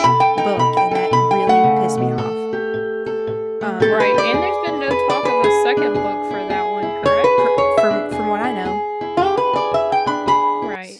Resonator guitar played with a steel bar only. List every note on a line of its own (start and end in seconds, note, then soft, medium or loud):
0.04 0.21 B5 medium
0.20 0.37 G5 medium
0.38 0.56 G5 loud
0.59 0.76 B5 medium
0.77 0.94 G5 medium
0.95 1.12 G5 medium
1.13 1.30 B5 medium
1.31 1.48 G5 medium
1.49 2.53 F#5 medium
3.82 3.99 A4 medium
4.00 4.17 B4 medium
4.18 4.87 D5 loud
4.91 5.07 B4 medium
5.10 5.26 D5 medium
5.25 5.42 B4 medium
5.44 5.95 G#4 loud
7.06 7.22 C#5 loud
7.24 7.58 B4 medium
7.58 7.75 C#5 medium
7.77 8.05 E5 loud
9.17 9.36 G4 medium
9.37 9.55 B4 medium
9.56 9.73 D5 medium
9.74 9.91 E5 medium
9.92 10.07 G5 medium
10.07 10.26 B5 medium
10.28 10.75 B5 medium